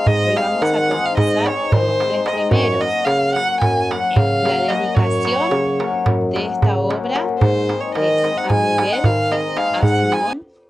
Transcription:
Already playing: hammered dulcimer G#3
0.06 bassoon G#2, violin D#5, darbuka dum
0.21 darbuka tek
0.34 hammered dulcimer G#3 C4 D#4 G#4, violin F5, darbuka tek
0.62 bassoon D#3, violin F#5, darbuka tek
0.77 darbuka tek
0.91 hammered dulcimer G#3 C4 D#4 G#4, darbuka tek
1.04 violin F5, darbuka tek
1.17 bassoon G#2, violin D#5, darbuka tek, darbuka dum
1.46 hammered dulcimer G#3 C4 D#4 G#4, violin C#5, darbuka tek
1.72 bassoon D#3, violin C5, darbuka dum
1.99 hammered dulcimer G#3 C4 D#4 G#4, darbuka tek
2.13 darbuka tek
2.26 hammered dulcimer G#3 C4 D#4 G#4, violin D#5, darbuka tek
2.38 darbuka tek
2.50 bassoon F#2, violin C#5, darbuka dum
2.66 darbuka tek
2.80 hammered dulcimer F#3 A#3 C#4 F#4, violin D#5, darbuka tek
3.05 bassoon C#3, violin F5, darbuka tek
3.22 darbuka tek
3.34 hammered dulcimer F#3 A#3 C#4 F#4, violin F#5, darbuka tek
3.49 darbuka tek
3.61 bassoon F#2, violin G#5, darbuka tek, darbuka dum
3.89 hammered dulcimer F#3 A#3 C#4 F#4, violin F#5, darbuka tek
4.09 violin F#5
4.15 bassoon C#3, violin F5, darbuka dum
4.43 hammered dulcimer F#3 A#3 C#4 F#4, darbuka tek
4.58 darbuka tek
4.68 hammered dulcimer F#3 A#3 C#4 F#4, violin D#5, darbuka tek
4.84 darbuka tek
4.95 bassoon F#2, violin C#5, darbuka dum
5.11 darbuka tek
5.24 hammered dulcimer F#3 A#3 C#4 F#4, darbuka tek
5.51 bassoon C#3, darbuka tek
5.66 darbuka tek
5.79 hammered dulcimer F#3 A#3 C#4 F#4, darbuka tek
5.93 darbuka tek
6.06 bassoon F#2, darbuka tek, darbuka dum
6.21 darbuka tek
6.34 hammered dulcimer F#3 A#3 C#4 F#4, darbuka tek
6.49 darbuka tek
6.62 bassoon C#3, darbuka dum
6.88 hammered dulcimer F#3 A#3 C#4 F#4, darbuka tek
7.04 darbuka tek
7.14 hammered dulcimer F#3 A#3 C#4 F#4, darbuka tek
7.29 darbuka tek
7.39 bassoon G#2, violin C5, darbuka dum
7.55 darbuka tek
7.68 hammered dulcimer G#3 C4 D#4 G#4, darbuka tek
7.80 violin C#5
7.95 bassoon D#3, violin D#5, darbuka tek
8.10 darbuka tek
8.22 hammered dulcimer G#3 C4 D#4 G#4, darbuka tek
8.36 violin F#5, darbuka tek
8.50 bassoon G#2, violin G#5, darbuka tek, darbuka dum
8.77 hammered dulcimer G#3 C4 D#4 G#4, darbuka tek
8.92 violin F#5
9.04 bassoon D#3, violin F5, darbuka dum
9.30 hammered dulcimer G#3 C4 D#4 G#4, violin D#5, darbuka tek
9.56 hammered dulcimer G#3 C4 D#4 G#4, violin F5, darbuka tek
9.70 darbuka tek
9.82 bassoon G#2, violin F#5, darbuka dum
10.11 hammered dulcimer G#3 C4 D#4 G#4, violin G#5, darbuka tek

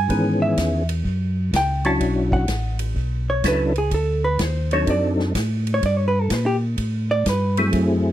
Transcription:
Already playing: hollow-body jazz guitar G#5
0.09 tonewheel organ G#2 D#3 E3 B3 C#4 G#4, kick, ride
0.42 hollow-body jazz guitar E5
0.57 tonewheel organ E2, kick, snare, hi-hat pedal, ride
0.89 ride
1.05 tonewheel organ F#2, kick
1.53 tonewheel organ C#2, hollow-body jazz guitar G5, kick, snare, hi-hat pedal, ride
1.85 tonewheel organ F#3 C#4 D4 E4 F#4, hollow-body jazz guitar A5, ride
2.00 tonewheel organ B1, kick, ride
2.32 hollow-body jazz guitar F#5, kick
2.48 tonewheel organ A1, kick, snare, hi-hat pedal, ride
2.79 ride
2.96 tonewheel organ B1, kick
3.30 hollow-body jazz guitar C#5
3.44 tonewheel organ C#2 F#3 C#4 D4 E4 A4, kick, snare, hi-hat pedal, ride
3.48 hollow-body jazz guitar B4
3.75 hollow-body jazz guitar G#4, ride
3.91 tonewheel organ D2, hollow-body jazz guitar A4, kick, ride
4.24 hollow-body jazz guitar B4
4.39 tonewheel organ D#2, kick, snare, hi-hat pedal, ride
4.43 hollow-body jazz guitar C5
4.71 tonewheel organ F#3 C4 D4 D#4 A4, hollow-body jazz guitar C#5, ride
4.87 tonewheel organ F#2, hollow-body jazz guitar D5, kick, ride
5.19 snare
5.35 tonewheel organ A2, kick, snare, hi-hat pedal, ride
5.67 ride
5.74 hollow-body jazz guitar C#5
5.82 tonewheel organ G2, hollow-body jazz guitar D5, kick, ride
5.98 hollow-body jazz guitar C#5
6.08 hollow-body jazz guitar B4
6.22 hollow-body jazz guitar A4
6.30 tonewheel organ A#2, hollow-body jazz guitar B4, kick, snare, hi-hat pedal, ride
6.46 hollow-body jazz guitar G4
6.78 tonewheel organ A2, kick, ride
7.11 hollow-body jazz guitar D5
7.25 tonewheel organ G2, hollow-body jazz guitar B4, kick, snare, hi-hat pedal, ride
7.57 tonewheel organ F#3 A3 C4 E4 G#4, ride
7.73 tonewheel organ F#2, kick, ride

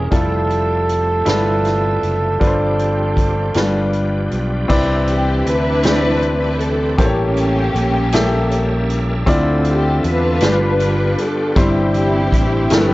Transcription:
Already playing: tonewheel organ C3, grand piano A#3 C#4 E4 G#4 A#4
0.06 trumpet G#4
0.11 fingered electric bass F1, tonewheel organ F3 A3 G4 E5, grand piano G3 E4 F4 A4, kick, closed hi-hat
0.15 trumpet A4
0.50 closed hi-hat
0.89 closed hi-hat
1.25 fingered electric bass G1, grand piano G3 E4 F4 B4, snare, closed hi-hat
1.65 snare, closed hi-hat
2.03 fingered electric bass F#1, closed hi-hat
2.39 fingered electric bass G1, grand piano G2 G3 D4 F4 B4, tonewheel organ F3 G3 C4 D4 G4, kick, closed hi-hat
2.47 grand piano C5
2.79 closed hi-hat
3.17 kick, closed hi-hat
3.54 fingered electric bass G1, grand piano G2 G3 D4 F4 B4, tonewheel organ B3, snare, closed hi-hat
3.93 closed hi-hat
4.31 fingered electric bass B1, closed hi-hat
4.68 fingered electric bass C2, grand piano C3 C4 E4 B4 D5, tonewheel organ E3 C4 D4 G4 B4, kick, crash
5.07 string section G4, closed hi-hat
5.45 fingered electric bass D2, string section D4 E4 B4, closed hi-hat
5.83 grand piano C4 E4 B4 C5, snare, closed hi-hat
5.91 grand piano D5
6.23 closed hi-hat
6.60 string section A4, closed hi-hat
6.97 fingered electric bass A1, grand piano A2 A#3 G4 A4 C5, tonewheel organ G3 A#3 C#4 A4 E5, string section G4, kick, closed hi-hat
7.01 string section A#3 C#4, grand piano C#5
7.37 closed hi-hat
7.74 fingered electric bass A#1, closed hi-hat
8.12 grand piano A#3 G4 A4 E5, snare, closed hi-hat
8.51 closed hi-hat
8.89 closed hi-hat
9.26 fingered electric bass D2, grand piano D3 C4 E4 F4 D5, tonewheel organ D3 A3 C4, kick, closed hi-hat
9.65 closed hi-hat
9.70 string section G4
10.04 fingered electric bass E2, string section D4 F4, closed hi-hat
10.08 string section B4
10.40 fingered electric bass G1, grand piano G2 G3 D4 F4 B4, tonewheel organ G3 B3 F4 G4, snare, closed hi-hat
10.80 closed hi-hat
11.18 string section A4, closed hi-hat
11.55 fingered electric bass G1, grand piano G2 G3 C4 E4 C5, tonewheel organ C3 E3 E4, string section C4 E4 G4, kick, closed hi-hat
11.94 closed hi-hat
12.32 fingered electric bass A1, kick, closed hi-hat
12.70 fingered electric bass G1, grand piano G2 F3 A3 E4 A#4, tonewheel organ F3 G3 A3, snare, closed hi-hat
12.78 grand piano B4

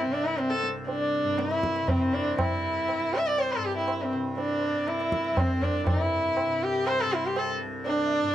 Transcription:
Already playing: tanpura C2 G2 C3
0.01 sarangi C4, harmonium E5
0.07 tanpura C3
0.13 sarangi D4
0.25 sarangi E4
0.37 sarangi C4, harmonium E5, tabla te
0.50 sarangi A4, harmonium C5
0.63 tanpura C2, tabla te
0.88 sarangi D4, tabla tin
1.01 harmonium D5
1.24 tanpura G2
1.39 sarangi E4, tabla te
1.50 harmonium E5, tabla te
1.63 tabla ke
1.76 tabla te
1.83 tanpura C3
1.88 sarangi C4, tabla tin, tabla ge
2.01 harmonium C5
2.14 sarangi D4
2.39 sarangi E4, tabla na, tabla ge
2.51 harmonium E5
2.88 tabla na
2.99 tanpura C2
3.13 sarangi E5, tabla na
3.27 sarangi D5, harmonium E5
3.38 sarangi C5, harmonium D5, tabla na
3.51 sarangi A4, harmonium C6
3.57 tanpura G2
3.64 sarangi G4, harmonium A5
3.77 sarangi E4, harmonium G5
3.88 harmonium E5, tabla na
4.02 sarangi C4
4.13 tanpura C3, harmonium C5, tabla na
4.38 sarangi D4, tabla tin
4.51 harmonium D5
4.58 harmonium C5
4.64 harmonium D5
4.74 tanpura C3
4.88 sarangi E4, tabla te
5.00 harmonium E5, tabla te
5.12 tabla ke
5.24 tabla te
5.31 tanpura C2
5.37 sarangi C4, tabla na, tabla ge
5.51 harmonium C5
5.62 sarangi D4, tabla ge
5.76 harmonium D5
5.87 tanpura G2, sarangi E4, tabla na, tabla ge
5.99 harmonium E5
6.37 tabla na
6.47 tanpura C3
6.63 sarangi G4
6.87 sarangi C5, tabla na
6.99 sarangi A4, harmonium C6
7.06 tanpura C3
7.13 sarangi E4
7.26 sarangi G4
7.36 sarangi A4, tabla na
7.50 harmonium A5
7.64 tanpura C2
7.86 sarangi D4, tabla tin
7.98 harmonium D5
8.06 harmonium E5
8.12 harmonium D5
8.22 tanpura G2

